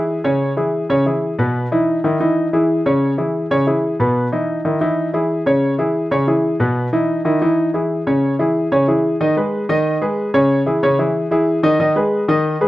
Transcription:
0.00 0.18 E3 medium
0.00 0.18 E4 medium
0.00 0.18 G#4 medium
0.24 0.51 C#3 medium
0.24 0.51 C#4 medium
0.24 0.51 C#5 medium
0.57 0.84 E3 medium
0.57 0.84 E4 medium
0.57 0.84 G#4 medium
0.90 1.03 C#3 medium
0.90 1.03 C#4 medium
0.90 1.03 C#5 medium
1.06 1.33 E3 medium
1.06 1.33 E4 medium
1.06 1.33 G#4 medium
1.39 1.65 B2 medium
1.39 1.65 B3 medium
1.39 1.66 B4 medium
1.72 1.98 E3 medium
1.72 1.98 D#4 medium
1.72 1.98 E4 medium
2.04 2.17 D#3 medium
2.04 2.17 D#4 medium
2.04 2.18 E4 medium
2.20 2.47 E3 medium
2.20 2.47 D#4 medium
2.20 2.47 E4 medium
2.53 2.80 E3 medium
2.53 2.80 E4 medium
2.53 2.80 G#4 medium
2.86 3.12 C#3 medium
2.86 3.12 C#4 medium
2.86 3.13 C#5 medium
3.18 3.45 E3 medium
3.18 3.45 E4 medium
3.18 3.45 G#4 medium
3.51 3.64 C#3 medium
3.51 3.64 C#4 medium
3.51 3.64 C#5 medium
3.67 3.94 E3 medium
3.67 3.94 E4 medium
3.67 3.94 G#4 medium
4.00 4.26 B2 medium
4.00 4.26 B3 medium
4.00 4.27 B4 medium
4.32 4.59 E3 medium
4.32 4.59 D#4 medium
4.32 4.59 E4 medium
4.65 4.78 D#3 medium
4.65 4.78 D#4 medium
4.65 4.78 E4 medium
4.81 5.08 E3 medium
4.81 5.08 D#4 medium
4.81 5.08 E4 medium
5.13 5.40 E3 medium
5.13 5.40 E4 medium
5.13 5.41 G#4 medium
5.46 5.73 C#3 medium
5.46 5.73 C#4 medium
5.46 5.73 C#5 medium
5.78 6.05 E3 medium
5.78 6.05 E4 medium
5.78 6.06 G#4 medium
6.11 6.24 C#3 medium
6.11 6.25 C#4 medium
6.11 6.25 C#5 medium
6.27 6.54 E3 medium
6.27 6.54 E4 medium
6.27 6.54 G#4 medium
6.60 6.87 B2 medium
6.60 6.87 B3 medium
6.60 6.87 B4 medium
6.93 7.19 E3 medium
6.93 7.19 D#4 medium
6.93 7.20 E4 medium
7.25 7.38 D#3 medium
7.25 7.39 D#4 medium
7.25 7.39 E4 medium
7.42 7.68 E3 medium
7.42 7.68 D#4 medium
7.42 7.68 E4 medium
7.74 8.01 E3 medium
7.74 8.01 E4 medium
7.74 8.01 G#4 medium
8.07 8.33 C#3 medium
8.07 8.33 C#4 medium
8.07 8.33 C#5 medium
8.39 8.66 E3 medium
8.39 8.66 E4 medium
8.39 8.66 G#4 medium
8.72 8.85 C#3 medium
8.72 8.85 C#4 medium
8.72 8.85 C#5 medium
8.88 9.14 E3 medium
8.88 9.15 E4 medium
8.88 9.15 G#4 medium
9.21 9.34 D#3 medium
9.21 9.34 D#4 medium
9.21 9.34 D#5 medium
9.37 9.63 G#3 medium
9.37 9.63 G#4 medium
9.37 9.64 B4 medium
9.69 9.96 D#3 medium
9.69 9.96 D#4 medium
9.69 9.96 D#5 medium
10.01 10.28 G#3 medium
10.01 10.28 G#4 medium
10.01 10.28 B4 medium
10.34 10.60 C#3 medium
10.34 10.61 C#4 medium
10.34 10.61 C#5 medium
10.66 10.80 E3 medium
10.66 10.80 E4 medium
10.66 10.80 G#4 medium
10.83 10.96 C#3 medium
10.83 10.96 C#4 medium
10.83 10.96 C#5 medium
10.99 11.25 E3 medium
10.99 11.25 E4 medium
10.99 11.26 G#4 medium
11.31 11.58 E3 medium
11.31 11.58 E4 medium
11.31 11.58 G#4 medium
11.63 11.77 D#3 medium
11.63 11.77 D#4 medium
11.63 11.77 D#5 medium
11.80 11.93 D#3 medium
11.80 11.93 D#4 medium
11.80 11.93 D#5 medium
11.96 12.22 G#3 medium
11.96 12.22 G#4 medium
11.96 12.23 B4 medium
12.28 12.55 D#3 medium
12.28 12.55 D#4 medium
12.28 12.55 D#5 medium
12.61 12.67 G#3 medium
12.61 12.67 G#4 medium
12.61 12.67 B4 medium

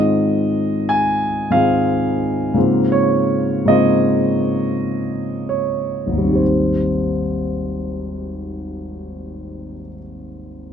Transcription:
0.00 1.47 G#2 soft
0.00 1.48 D#3 soft
0.00 1.48 G#3 soft
0.00 1.48 C4 soft
0.00 1.49 F4 soft
0.00 0.90 D#5 medium
0.89 1.52 G#5 medium
1.50 2.51 G#2 soft
1.50 2.51 D#3 soft
1.50 2.51 G#3 soft
1.50 2.51 C4 soft
1.50 2.52 F4 soft
1.50 2.91 F5 medium
2.54 3.64 G#2 soft
2.54 3.64 C#3 soft
2.54 3.64 A#3 soft
2.54 3.65 C4 soft
2.54 3.65 F4 soft
2.92 3.68 C#5 medium
3.65 6.34 G#2 soft
3.65 6.34 C#3 soft
3.65 6.35 A#3 soft
3.65 6.21 C4 soft
3.65 6.35 F4 soft
3.65 5.50 D#5 medium
5.49 6.39 C#5 soft
6.07 9.71 G#1 soft
6.11 9.76 D#2 soft
6.17 9.81 G3 soft
6.23 9.87 C4 soft
6.28 9.92 D#4 soft
6.32 9.97 G4 soft
6.32 10.00 C5 soft

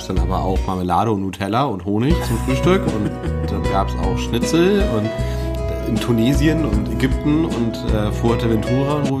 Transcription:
0.00 0.13 A#1 loud
0.00 0.65 A#2 medium
0.00 0.55 G#3 medium
0.00 0.65 C#4 medium
0.00 1.15 F#4 medium
0.00 0.14 G#4 medium
0.00 0.15 A#4 medium
0.16 0.53 A#1 medium
0.16 0.64 A#4 medium
0.16 kick loud
0.16 shaker soft
0.56 kick medium
0.56 crash medium
2.10 3.22 B1 loud
2.10 3.63 B2 medium
2.10 5.16 D#3 medium
2.10 5.16 B3 medium
2.10 5.16 F#4 medium
2.10 2.47 B4 medium
2.10 2.22 B4 medium
2.10 kick loud
2.10 crash medium
2.33 2.86 D#4 medium
2.48 3.47 B4 medium
2.48 3.65 C#5 medium
2.48 shaker medium
2.72 3.10 B3 medium
2.72 shaker medium
2.87 3.24 D#4 medium
2.87 snare loud
2.87 shaker medium
3.11 4.24 B3 medium
3.26 3.61 D#2 medium
3.26 3.85 D#4 medium
3.26 shaker soft
3.48 3.63 B4 medium
3.64 4.76 B1 loud
3.64 5.19 B2 medium
3.64 4.03 B4 medium
3.64 3.76 B4 loud
3.64 kick medium
3.64 shaker medium
3.86 4.40 D#4 medium
4.03 4.39 A#4 medium
4.03 kick medium
4.03 shaker soft
4.25 4.62 B3 medium
4.25 shaker medium
4.41 4.78 D#4 medium
4.41 4.81 B4 loud
4.41 snare loud
4.41 shaker medium
4.63 5.27 B3 medium
4.79 5.27 D#4 medium
4.79 5.02 D#5 loud
4.79 kick medium
4.79 shaker soft
5.02 5.18 B4 medium
5.02 7.31 E5 medium
5.18 6.30 B1 loud
5.18 7.86 C#3 medium
5.18 9.10 G#3 medium
5.18 7.86 E4 medium
5.18 5.56 G#4 medium
5.18 shaker medium
5.41 5.95 E4 medium
5.56 6.56 G#4 medium
5.56 shaker medium
5.80 6.17 C#4 medium
5.95 6.33 E4 medium
5.95 snare loud
5.95 shaker medium
6.19 7.31 C#4 medium
6.34 6.70 A#1 medium
6.34 6.95 E4 medium
6.34 kick loud
6.34 shaker medium
6.57 6.72 G#4 medium
6.57 shaker soft
6.71 7.85 B1 loud
6.71 7.86 B2 medium
6.71 7.09 G#4 medium
6.71 kick medium
6.71 shaker medium
6.95 7.48 E4 medium
7.10 8.10 G#4 medium
7.10 kick medium
7.10 shaker soft
7.32 7.70 C#4 medium
7.48 8.13 E4 medium
7.48 snare loud
7.48 shaker medium
7.71 7.97 C#4 medium
7.87 9.10 B1 loud
7.87 8.24 B2 medium
7.87 9.10 E3 medium
7.87 9.10 F#4 medium
7.87 kick loud
7.87 shaker soft
8.10 8.25 F#4 medium
8.25 9.10 B2 medium
8.25 8.64 F#4 medium
8.25 8.67 B4 medium
8.25 shaker medium
8.49 9.02 E4 medium
8.65 9.10 F#4 medium
8.65 9.10 C#5 loud
8.65 shaker medium
8.88 9.10 B3 medium
8.88 shaker medium
9.03 9.10 E4 medium
9.03 snare loud
9.03 shaker medium

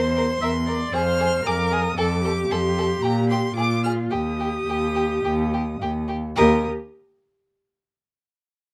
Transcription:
0.00 0.36 E2 medium
0.00 0.41 C5 loud
0.00 0.92 C6 loud
0.16 0.24 A#4 medium
0.41 0.87 E2 medium
0.41 0.51 A#4 medium
0.41 0.49 E5 medium
0.67 0.76 A#4 medium
0.67 0.94 D5 loud
0.93 1.39 F2 medium
0.93 1.01 G#4 medium
0.93 1.45 C5 loud
0.93 1.48 F6 loud
1.20 1.28 G#4 medium
1.45 1.91 F2 medium
1.45 1.54 G#4 medium
1.45 1.96 A#4 loud
1.45 1.74 D6 loud
1.72 1.80 G#4 medium
1.72 1.98 D#6 loud
1.97 2.44 F2 loud
1.97 2.23 A4 medium
1.97 2.06 A4 medium
1.97 2.52 D6 loud
2.23 3.54 G4 loud
2.23 2.32 A4 medium
2.50 2.97 F2 medium
2.50 2.59 A4 medium
2.50 3.04 C6 loud
2.78 2.86 A4 medium
3.02 3.50 A#2 medium
3.02 3.12 G4 medium
3.02 3.29 A#5 loud
3.30 3.39 G4 medium
3.30 3.55 C6 loud
3.56 4.05 A#2 medium
3.56 4.13 F4 medium
3.56 3.65 G#4 medium
3.56 3.83 D6 loud
3.84 3.93 G#4 medium
3.84 3.92 F6 loud
4.11 4.62 D#2 medium
4.11 4.19 G4 medium
4.11 6.09 G4 medium
4.11 6.05 D#6 loud
4.40 4.48 G4 medium
4.68 5.18 D#2 medium
4.68 4.77 G4 medium
4.95 5.03 G4 medium
5.24 5.74 D#2 medium
5.24 5.33 G4 medium
5.54 5.62 G4 medium
5.81 6.31 D#2 medium
5.81 5.90 G4 medium
6.08 6.16 G4 medium
6.36 6.68 D#2 loud
6.36 6.68 G4 medium
6.36 6.67 A#4 medium
6.36 6.68 D#6 loud

